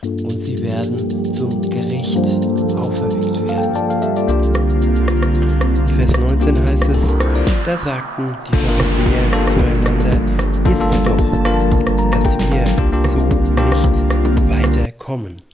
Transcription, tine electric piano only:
0.03 2.12 G2 medium
0.03 2.12 A#3 medium
0.03 2.12 D4 medium
0.03 2.12 F4 medium
0.03 2.13 A4 medium
2.15 4.24 G2 medium
2.15 4.24 A#3 medium
2.15 4.25 D4 medium
2.15 3.73 F4 medium
2.15 3.73 C5 medium
3.49 3.57 F5 medium
3.58 3.74 G5 medium
3.76 3.90 F4 medium
3.76 3.89 D5 medium
3.76 4.25 A5 medium
3.90 4.02 A4 medium
3.90 4.01 F5 medium
4.02 4.16 G4 medium
4.02 4.16 E5 medium
4.17 4.28 F4 medium
4.17 4.42 D5 medium
4.27 6.36 A#3 medium
4.27 6.37 D4 medium
4.27 6.37 F4 medium
4.27 6.37 G4 medium
6.40 7.44 A#3 medium
6.40 6.93 D4 medium
6.40 6.93 F4 medium
6.40 6.94 G4 medium
6.94 7.08 C4 medium
6.94 7.08 A4 medium
7.09 7.20 D4 medium
7.09 7.20 A#4 medium
7.21 7.35 E4 medium
7.21 7.34 C5 medium
7.35 7.61 F4 medium
7.35 7.60 D5 medium
8.53 8.65 A#3 medium
8.53 8.65 D4 medium
8.53 8.65 F4 medium
8.53 8.65 A4 medium
8.68 9.21 A#3 medium
8.68 9.21 D4 medium
8.68 9.21 F4 medium
8.68 9.21 A#4 medium
9.33 10.18 A#3 medium
9.33 10.18 D4 medium
9.33 10.19 F4 medium
9.33 10.19 A4 medium
10.65 10.77 A#3 medium
10.65 10.77 D4 medium
10.65 10.77 F4 medium
10.65 10.78 A4 medium
10.80 11.33 A#3 medium
10.80 11.33 D4 medium
10.80 11.34 F4 medium
10.80 11.34 A4 medium
11.45 12.31 A#3 medium
11.45 12.31 D4 medium
11.45 12.31 F4 medium
11.45 12.31 A#4 medium
11.99 12.23 A#5 medium
12.25 12.50 G5 medium
12.52 12.76 F5 medium
12.78 12.89 A#3 medium
12.78 12.90 D4 medium
12.78 12.90 F4 medium
12.78 12.90 G4 medium
12.92 13.46 A#3 medium
12.92 13.46 D4 medium
12.92 13.46 F4 medium
12.92 13.46 G4 medium
13.57 14.43 A#3 medium
13.57 14.43 D4 medium
13.57 14.43 F4 medium
13.57 14.44 G4 medium

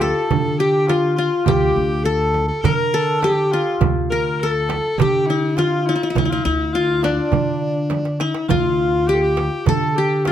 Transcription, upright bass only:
0.00 0.11 D2 medium
0.31 1.27 D3 medium
1.47 1.71 D2 medium
1.76 2.49 D2 medium
2.63 3.61 D3 medium
3.81 4.78 D2 medium
4.98 5.95 D3 medium
6.15 6.40 D2 medium
6.45 7.18 D2 medium
7.33 8.30 D3 medium
8.50 9.47 D2 medium
9.67 10.31 D3 medium

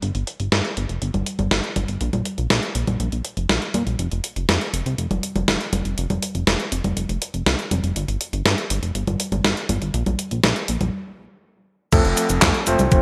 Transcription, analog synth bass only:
0.03 0.12 G1 loud
0.15 0.24 G1 medium
0.40 0.49 G1 medium
0.52 0.61 G2 loud
0.77 0.86 G1 medium
0.89 0.98 F1 medium
1.02 1.11 G1 loud
1.14 1.23 G1 medium
1.39 1.48 G1 medium
1.51 1.60 G1 loud
1.76 1.85 G1 medium
1.89 1.98 G1 medium
2.01 2.10 A#1 loud
2.13 2.22 A#1 medium
2.38 2.47 A#1 medium
2.50 2.60 A#1 loud
2.75 2.84 A#1 medium
2.88 2.97 A#1 medium
3.00 3.09 A#1 loud
3.12 3.22 A#1 medium
3.37 3.46 F1 medium
3.50 3.59 A#1 loud
3.74 3.83 A#2 medium
3.87 3.96 A#1 medium
3.99 4.08 F1 loud
4.12 4.21 F1 medium
4.36 4.45 F1 medium
4.49 4.58 F2 loud
4.73 4.83 F1 medium
4.86 4.95 C2 medium
4.98 5.07 F1 loud
5.11 5.20 F1 medium
5.36 5.45 F1 medium
5.48 5.57 F1 loud
5.73 5.82 F1 medium
5.85 5.94 F1 medium
5.98 6.07 F1 loud
6.10 6.19 F1 medium
6.35 6.44 F1 medium
6.47 6.56 F1 loud
6.72 6.81 F1 medium
6.84 6.94 F1 medium
6.97 7.06 F1 medium
7.09 7.18 F1 medium
7.34 7.43 F1 medium
7.46 7.55 C2 loud
7.71 7.80 F1 medium
7.84 7.93 F1 medium
7.96 8.05 G1 loud
8.08 8.17 G1 medium
8.33 8.42 G1 medium
8.45 8.55 G2 loud
8.70 8.79 G1 medium
8.83 8.92 F1 medium
8.95 9.04 G1 medium
9.07 9.17 G1 medium
9.32 9.41 G1 medium
9.45 9.54 G1 loud
9.69 9.78 G1 medium
9.82 9.91 G1 medium
9.94 10.03 A#1 loud
10.07 10.16 A#1 medium
10.31 10.41 A#1 medium
10.44 10.53 A#1 loud
10.69 10.78 A#1 medium
10.81 10.90 A#1 medium
11.93 12.02 F1 loud
12.05 12.14 F1 medium
12.30 12.39 F1 medium
12.42 12.51 F2 loud
12.67 12.76 F1 medium
12.80 12.89 C2 medium
12.92 13.01 F1 loud

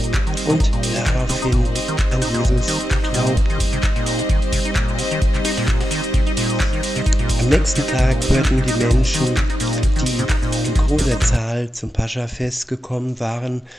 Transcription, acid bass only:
0.00 0.16 A#2 medium
0.14 0.18 C3 medium
0.27 0.35 D#3 medium
0.50 0.55 C3 medium
0.60 0.67 D#4 medium
0.73 0.97 A#2 medium
0.96 0.99 C3 medium
1.06 1.17 D#3 medium
1.29 1.36 C3 medium
1.42 1.48 D#4 medium
1.53 1.77 A#2 medium
1.76 1.80 C3 medium
1.88 1.97 D#3 medium
2.11 2.17 C3 medium
2.22 2.29 D#4 medium
2.34 2.59 A#2 medium
2.58 2.61 C3 medium
2.68 2.78 D#3 medium
2.91 2.98 C3 medium
3.04 3.09 D#4 medium
3.14 3.39 A#2 medium
3.37 3.41 C3 medium
3.50 3.58 D#3 medium
3.73 3.79 C3 medium
3.83 3.90 D#4 medium
3.96 4.20 A#2 medium
4.19 4.22 C3 medium
4.29 4.40 D#3 medium
4.52 4.59 C3 medium
4.65 4.71 D#4 medium
4.76 5.00 A#2 medium
4.99 5.03 C3 medium
5.11 5.20 D#3 medium
5.34 5.40 C3 medium
5.45 5.52 D#4 medium
5.57 5.82 A#2 medium
5.80 5.84 C3 medium
5.91 6.01 D#3 medium
6.14 6.21 C3 medium
6.27 6.32 D#4 medium
6.37 6.62 A#2 medium
6.60 6.64 C3 medium
6.73 6.81 D#3 medium
6.96 7.02 C3 medium
7.06 7.13 D#4 medium
7.19 7.44 A#2 medium
7.42 7.46 C3 medium
7.52 7.63 D#3 medium
7.76 7.83 C3 medium
7.88 7.94 D#4 medium
7.99 8.23 A#2 medium
8.22 8.26 C3 medium
8.34 8.43 D#3 medium
8.57 8.63 C3 medium
8.68 8.75 D#4 medium
8.81 9.05 A#2 medium
9.04 9.07 C3 medium
9.14 9.25 D#3 medium
9.37 9.44 C3 medium
9.50 9.55 D#4 medium
9.60 9.85 A#2 medium
9.83 9.87 C3 medium
9.96 10.04 D#3 medium
10.19 10.25 C3 medium
10.29 10.36 D#4 medium
10.42 10.67 A#2 medium
10.65 10.69 C3 medium
10.76 10.86 D#3 medium
10.99 11.06 C3 medium
11.11 11.17 D#4 medium
11.22 11.37 A#2 medium

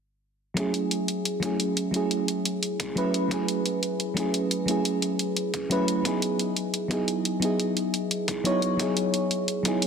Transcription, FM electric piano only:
0.54 1.39 F#3 medium
0.54 1.40 A3 medium
0.54 1.41 C#4 medium
0.54 1.41 E4 medium
0.60 1.42 G#4 medium
1.40 1.90 F#3 medium
1.40 1.91 A3 medium
1.40 1.92 C#4 medium
1.40 1.93 E4 medium
1.45 1.93 G#4 medium
1.91 2.93 F#3 medium
1.91 2.94 A3 medium
1.91 2.95 C#4 medium
1.91 2.95 E4 medium
1.96 2.96 G#4 medium
2.95 3.27 F#3 medium
2.95 3.28 A3 medium
2.95 3.29 C#4 medium
2.95 3.29 E4 medium
2.95 3.30 B4 medium
3.28 4.13 F#3 medium
3.28 4.14 A3 medium
3.28 4.15 C#4 medium
3.28 4.15 E4 medium
3.34 4.16 G#4 medium
4.14 4.64 F#3 medium
4.14 4.66 A3 medium
4.14 4.66 C#4 medium
4.14 4.67 E4 medium
4.19 4.67 G#4 medium
4.66 5.68 F#3 medium
4.66 5.68 A3 medium
4.66 5.69 C#4 medium
4.66 5.70 E4 medium
4.71 5.70 G#4 medium
5.70 6.01 F#3 medium
5.70 6.03 A3 medium
5.70 6.03 C#4 medium
5.70 6.04 E4 medium
5.70 6.04 B4 medium
6.02 6.87 F#3 medium
6.02 6.88 B3 medium
6.02 6.89 D#4 medium
6.02 6.90 E4 medium
6.08 6.90 G#4 medium
6.88 7.38 F#3 medium
6.88 7.40 B3 medium
6.88 7.40 D#4 medium
6.88 7.41 E4 medium
6.93 7.42 G#4 medium
7.40 8.42 F#3 medium
7.40 8.43 B3 medium
7.40 8.43 D#4 medium
7.40 8.44 E4 medium
7.45 8.45 G#4 medium
8.44 8.76 F#3 medium
8.44 8.77 B3 medium
8.44 8.78 D#4 medium
8.44 8.78 E4 medium
8.44 8.78 C#5 loud
8.77 9.62 F#3 medium
8.77 9.63 B3 medium
8.77 9.63 D#4 medium
8.77 9.64 E4 medium
8.82 9.65 G#4 medium
9.63 9.86 F#3 medium
9.63 9.86 B3 medium
9.63 9.86 D#4 medium
9.63 9.86 E4 medium
9.68 9.86 G#4 medium

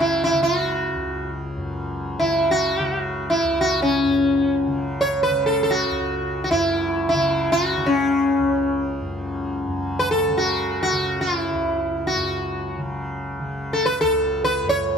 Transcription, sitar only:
0.00 0.23 E4 medium
0.24 0.41 E4 medium
0.43 1.29 F#4 medium
2.19 2.48 E4 medium
2.51 3.25 F#4 medium
3.30 3.60 E4 medium
3.61 3.82 F#4 medium
3.82 4.57 C#4 medium
5.01 5.23 C#5 medium
5.23 5.46 B4 medium
5.46 5.62 A4 medium
5.63 5.70 A4 medium
5.71 6.43 F#4 medium
6.44 6.50 F#4 medium
6.51 7.08 E4 medium
7.09 7.52 E4 medium
7.52 7.87 F#4 medium
7.86 8.79 C#4 medium
9.99 10.11 B4 medium
10.11 10.38 A4 medium
10.37 10.81 F#4 medium
10.83 11.21 F#4 medium
11.21 11.36 F4 medium
11.36 12.07 E4 medium
12.07 12.79 F#4 medium
13.73 13.86 A4 medium
13.86 14.00 B4 medium
14.01 14.42 A4 medium
14.44 14.69 B4 medium
14.69 14.98 C#5 medium

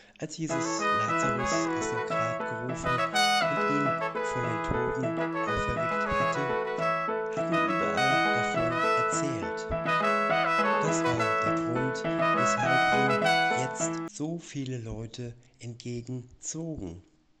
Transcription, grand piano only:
0.49 0.73 E3 medium
0.49 0.73 E4 medium
0.49 0.74 E5 medium
0.78 1.02 G#3 medium
0.78 1.03 G#4 medium
0.78 1.03 B4 medium
1.08 1.20 E3 medium
1.08 1.20 E4 medium
1.08 1.20 E5 medium
1.22 1.46 G#3 medium
1.22 1.46 G#4 medium
1.22 1.47 B4 medium
1.51 1.75 E3 medium
1.51 1.76 E4 medium
1.51 1.76 E5 medium
1.81 2.05 A3 medium
1.81 2.05 A4 medium
1.81 2.05 B4 medium
2.10 2.34 E3 medium
2.10 2.34 E4 medium
2.10 2.34 E5 medium
2.39 2.63 A3 medium
2.39 2.64 A4 medium
2.39 2.64 B4 medium
2.69 2.81 E3 medium
2.69 2.81 E4 medium
2.69 2.81 E5 medium
2.83 3.07 E3 medium
2.83 3.07 E4 medium
2.83 3.08 E5 medium
3.12 3.36 G#3 medium
3.12 3.37 G#4 medium
3.12 3.37 B4 medium
3.42 3.54 E3 medium
3.42 3.54 E4 medium
3.42 3.54 E5 medium
3.56 3.80 G#3 medium
3.56 3.81 G#4 medium
3.56 3.81 B4 medium
3.85 4.09 E3 medium
3.85 4.10 E4 medium
3.85 4.10 E5 medium
4.15 4.39 A3 medium
4.15 4.39 A4 medium
4.15 4.39 B4 medium
4.43 4.68 E3 medium
4.43 4.68 E4 medium
4.43 4.68 E5 medium
4.73 4.97 A3 medium
4.73 4.98 A4 medium
4.73 4.98 B4 medium
5.03 5.15 E3 medium
5.03 5.15 E4 medium
5.03 5.15 E5 medium
5.17 5.41 E3 medium
5.17 5.42 E4 medium
5.17 5.42 E5 medium
5.46 5.71 G#3 medium
5.46 5.71 G#4 medium
5.46 5.71 B4 medium
5.76 5.88 E3 medium
5.76 5.88 E4 medium
5.76 5.88 E5 medium
5.91 6.15 G#3 medium
5.91 6.15 G#4 medium
5.91 6.15 B4 medium
6.20 6.44 E3 medium
6.20 6.44 E4 medium
6.20 6.44 E5 medium
6.49 6.73 A3 medium
6.49 6.73 A4 medium
6.49 6.73 B4 medium
6.78 7.02 E3 medium
6.78 7.02 E4 medium
6.78 7.03 E5 medium
7.08 7.32 A3 medium
7.08 7.32 A4 medium
7.08 7.32 B4 medium
7.37 7.49 E3 medium
7.37 7.49 E4 medium
7.37 7.49 E5 medium
7.52 7.76 E3 medium
7.52 7.76 E4 medium
7.52 7.76 E5 medium
7.81 8.05 G#3 medium
7.81 8.05 G#4 medium
7.81 8.05 B4 medium
8.10 8.22 E3 medium
8.10 8.22 E4 medium
8.10 8.22 E5 medium
8.25 8.49 G#3 medium
8.25 8.49 G#4 medium
8.25 8.49 B4 medium
8.54 8.78 E3 medium
8.54 8.78 E4 medium
8.54 8.78 E5 medium
8.83 9.07 A3 medium
8.83 9.07 A4 medium
8.83 9.08 B4 medium
9.12 9.36 E3 medium
9.12 9.36 E4 medium
9.12 9.37 E5 medium
9.42 9.66 A3 medium
9.42 9.66 A4 medium
9.42 9.66 B4 medium
9.71 9.83 E3 medium
9.71 9.83 E4 medium
9.71 9.83 E5 medium
9.85 9.97 E3 medium
9.85 9.98 E4 medium
9.85 9.98 E5 medium
10.00 10.24 G#3 medium
10.00 10.24 G#4 medium
10.00 10.24 B4 medium
10.29 10.53 E3 medium
10.29 10.53 E4 medium
10.29 10.54 E5 medium
10.58 10.70 G#3 medium
10.58 10.71 G#4 medium
10.58 10.71 B4 medium
10.73 10.85 G#3 medium
10.73 10.85 G#4 medium
10.73 10.85 B4 medium
10.87 11.12 E3 medium
10.87 11.12 E4 medium
10.87 11.12 E5 loud
11.17 11.41 A3 medium
11.17 11.41 A4 medium
11.17 11.41 B4 medium
11.46 11.70 E3 medium
11.46 11.70 E4 medium
11.46 11.70 E5 medium
11.75 11.99 A3 medium
11.75 11.99 A4 medium
11.75 11.99 B4 medium
12.04 12.16 E3 loud
12.04 12.17 E4 medium
12.04 12.17 E5 medium
12.19 12.31 E3 medium
12.19 12.31 E4 medium
12.19 12.31 E5 medium
12.33 12.57 G#3 medium
12.33 12.58 G#4 medium
12.33 12.58 B4 medium
12.62 12.87 E3 medium
12.62 12.87 E4 medium
12.62 12.87 E5 medium
12.92 13.04 G#3 medium
12.92 13.04 G#4 medium
12.92 13.04 B4 medium
13.07 13.19 G#3 medium
13.07 13.19 G#4 medium
13.07 13.19 B4 medium
13.21 13.45 E3 medium
13.21 13.45 E4 medium
13.21 13.45 E5 loud
13.50 13.74 A3 medium
13.50 13.75 A4 medium
13.50 13.75 B4 medium
13.80 14.04 E3 medium
13.80 14.04 E4 medium
13.80 14.04 E5 medium

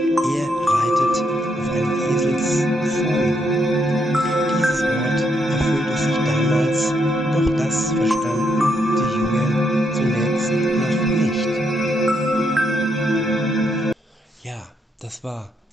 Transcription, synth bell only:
0.18 0.64 C6 medium
0.67 1.14 D6 medium
4.15 4.61 E6 medium
4.64 5.10 G6 medium
8.11 8.57 C6 medium
8.61 9.07 D6 medium
12.08 12.54 E6 medium
12.57 13.04 G6 medium

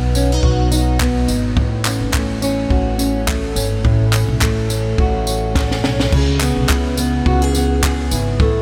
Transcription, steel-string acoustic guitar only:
0.00 1.58 B2 medium
0.00 0.99 B3 medium
0.00 0.15 D#4 medium
0.00 0.43 F#4 medium
0.16 0.32 C#4 medium
0.32 0.70 D#4 medium
0.44 2.70 F#4 medium
0.71 1.27 D#4 medium
1.00 1.63 B3 medium
1.28 1.63 D#4 medium
1.57 3.83 A2 medium
1.86 2.41 C#4 medium
2.15 3.26 A3 medium
2.42 2.98 C#4 medium
2.70 4.98 F#4 medium
2.98 3.55 C#4 medium
3.27 4.40 A3 medium
3.55 4.13 C#4 medium
3.84 6.12 A2 medium
4.14 4.70 C#4 medium
4.41 5.55 A3 medium
4.70 5.27 C#4 medium
5.00 6.19 F#4 medium
5.27 5.84 C#4 medium
5.56 6.19 A3 medium
5.84 6.44 C#4 medium
6.13 8.40 C#3 medium
6.41 6.96 B3 medium
6.69 8.12 E4 medium
6.97 7.55 B3 medium
7.26 7.42 F#4 medium
7.42 7.83 G#4 medium
7.56 8.47 B3 medium
7.84 8.61 G#4 medium
8.12 8.61 E4 medium
8.41 8.61 A3 medium

